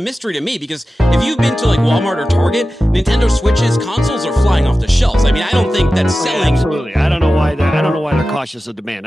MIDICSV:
0, 0, Header, 1, 3, 480
1, 0, Start_track
1, 0, Tempo, 517241
1, 930, Time_signature, 4, 2, 24, 8
1, 7765, End_track
2, 0, Start_track
2, 0, Title_t, "Analog polysynth"
2, 0, Program_c, 0, 90
2, 923, Note_on_c, 0, 58, 86
2, 925, Note_on_c, 0, 63, 78
2, 930, Note_on_c, 0, 72, 99
2, 931, Note_on_c, 0, 68, 74
2, 1178, Note_off_c, 0, 58, 0
2, 1179, Note_off_c, 0, 63, 0
2, 1181, Note_off_c, 0, 68, 0
2, 1181, Note_off_c, 0, 72, 0
2, 1284, Note_on_c, 0, 58, 83
2, 1287, Note_on_c, 0, 63, 75
2, 1289, Note_on_c, 0, 68, 80
2, 1291, Note_on_c, 0, 74, 98
2, 1622, Note_off_c, 0, 58, 0
2, 1623, Note_off_c, 0, 63, 0
2, 1624, Note_off_c, 0, 68, 0
2, 1625, Note_off_c, 0, 74, 0
2, 1765, Note_on_c, 0, 58, 81
2, 1766, Note_on_c, 0, 63, 74
2, 1769, Note_on_c, 0, 68, 79
2, 1772, Note_on_c, 0, 74, 86
2, 2437, Note_off_c, 0, 58, 0
2, 2438, Note_off_c, 0, 63, 0
2, 2439, Note_off_c, 0, 68, 0
2, 2441, Note_off_c, 0, 74, 0
2, 2843, Note_on_c, 0, 58, 85
2, 2847, Note_on_c, 0, 63, 80
2, 2850, Note_on_c, 0, 68, 77
2, 2853, Note_on_c, 0, 72, 91
2, 3098, Note_off_c, 0, 58, 0
2, 3100, Note_off_c, 0, 63, 0
2, 3101, Note_off_c, 0, 68, 0
2, 3102, Note_off_c, 0, 72, 0
2, 3203, Note_on_c, 0, 58, 82
2, 3207, Note_on_c, 0, 63, 76
2, 3209, Note_on_c, 0, 68, 75
2, 3211, Note_on_c, 0, 72, 95
2, 3541, Note_off_c, 0, 58, 0
2, 3543, Note_off_c, 0, 63, 0
2, 3544, Note_off_c, 0, 68, 0
2, 3545, Note_off_c, 0, 72, 0
2, 3685, Note_on_c, 0, 58, 84
2, 3689, Note_on_c, 0, 63, 71
2, 3689, Note_on_c, 0, 68, 80
2, 3694, Note_on_c, 0, 74, 101
2, 4357, Note_off_c, 0, 58, 0
2, 4359, Note_off_c, 0, 63, 0
2, 4359, Note_off_c, 0, 68, 0
2, 4362, Note_off_c, 0, 74, 0
2, 4767, Note_on_c, 0, 56, 82
2, 4771, Note_on_c, 0, 64, 76
2, 4772, Note_on_c, 0, 66, 75
2, 4774, Note_on_c, 0, 71, 94
2, 5019, Note_off_c, 0, 56, 0
2, 5022, Note_off_c, 0, 64, 0
2, 5022, Note_off_c, 0, 66, 0
2, 5023, Note_off_c, 0, 71, 0
2, 5124, Note_on_c, 0, 56, 83
2, 5126, Note_on_c, 0, 64, 75
2, 5128, Note_on_c, 0, 66, 78
2, 5133, Note_on_c, 0, 71, 94
2, 5462, Note_off_c, 0, 56, 0
2, 5463, Note_off_c, 0, 64, 0
2, 5464, Note_off_c, 0, 66, 0
2, 5466, Note_off_c, 0, 71, 0
2, 5605, Note_on_c, 0, 56, 83
2, 5607, Note_on_c, 0, 64, 82
2, 5610, Note_on_c, 0, 71, 91
2, 5611, Note_on_c, 0, 66, 79
2, 6277, Note_off_c, 0, 56, 0
2, 6278, Note_off_c, 0, 64, 0
2, 6280, Note_off_c, 0, 66, 0
2, 6280, Note_off_c, 0, 71, 0
2, 6688, Note_on_c, 0, 56, 86
2, 6691, Note_on_c, 0, 63, 75
2, 6695, Note_on_c, 0, 65, 75
2, 6696, Note_on_c, 0, 73, 82
2, 6940, Note_off_c, 0, 56, 0
2, 6942, Note_off_c, 0, 63, 0
2, 6943, Note_off_c, 0, 65, 0
2, 6944, Note_off_c, 0, 73, 0
2, 7048, Note_on_c, 0, 56, 88
2, 7051, Note_on_c, 0, 63, 83
2, 7052, Note_on_c, 0, 65, 81
2, 7054, Note_on_c, 0, 73, 95
2, 7384, Note_off_c, 0, 56, 0
2, 7385, Note_off_c, 0, 63, 0
2, 7386, Note_off_c, 0, 65, 0
2, 7387, Note_off_c, 0, 73, 0
2, 7526, Note_on_c, 0, 56, 84
2, 7529, Note_on_c, 0, 63, 80
2, 7534, Note_on_c, 0, 65, 76
2, 7534, Note_on_c, 0, 71, 80
2, 7590, Note_off_c, 0, 71, 0
2, 7594, Note_on_c, 0, 72, 101
2, 7765, Note_off_c, 0, 56, 0
2, 7765, Note_off_c, 0, 63, 0
2, 7765, Note_off_c, 0, 65, 0
2, 7765, Note_off_c, 0, 72, 0
2, 7765, End_track
3, 0, Start_track
3, 0, Title_t, "Analog synth bass"
3, 0, Program_c, 1, 38
3, 926, Note_on_c, 1, 34, 101
3, 1108, Note_off_c, 1, 34, 0
3, 1288, Note_on_c, 1, 46, 96
3, 1379, Note_off_c, 1, 46, 0
3, 1526, Note_on_c, 1, 34, 109
3, 1618, Note_off_c, 1, 34, 0
3, 1647, Note_on_c, 1, 46, 109
3, 1829, Note_off_c, 1, 46, 0
3, 2125, Note_on_c, 1, 41, 89
3, 2308, Note_off_c, 1, 41, 0
3, 2606, Note_on_c, 1, 33, 81
3, 2788, Note_off_c, 1, 33, 0
3, 2845, Note_on_c, 1, 34, 97
3, 3119, Note_off_c, 1, 34, 0
3, 3205, Note_on_c, 1, 36, 92
3, 3297, Note_off_c, 1, 36, 0
3, 3325, Note_on_c, 1, 46, 105
3, 3508, Note_off_c, 1, 46, 0
3, 3685, Note_on_c, 1, 34, 82
3, 3777, Note_off_c, 1, 34, 0
3, 4046, Note_on_c, 1, 36, 89
3, 4288, Note_on_c, 1, 34, 80
3, 4302, Note_off_c, 1, 36, 0
3, 4470, Note_off_c, 1, 34, 0
3, 4529, Note_on_c, 1, 29, 87
3, 4710, Note_off_c, 1, 29, 0
3, 4768, Note_on_c, 1, 30, 104
3, 4950, Note_off_c, 1, 30, 0
3, 5130, Note_on_c, 1, 42, 97
3, 5220, Note_off_c, 1, 42, 0
3, 5370, Note_on_c, 1, 30, 95
3, 5460, Note_off_c, 1, 30, 0
3, 5493, Note_on_c, 1, 42, 124
3, 5673, Note_off_c, 1, 42, 0
3, 5972, Note_on_c, 1, 35, 82
3, 6152, Note_off_c, 1, 35, 0
3, 6451, Note_on_c, 1, 38, 80
3, 6632, Note_off_c, 1, 38, 0
3, 6691, Note_on_c, 1, 39, 94
3, 6962, Note_off_c, 1, 39, 0
3, 7049, Note_on_c, 1, 41, 81
3, 7140, Note_off_c, 1, 41, 0
3, 7172, Note_on_c, 1, 51, 115
3, 7352, Note_off_c, 1, 51, 0
3, 7532, Note_on_c, 1, 39, 79
3, 7621, Note_off_c, 1, 39, 0
3, 7765, End_track
0, 0, End_of_file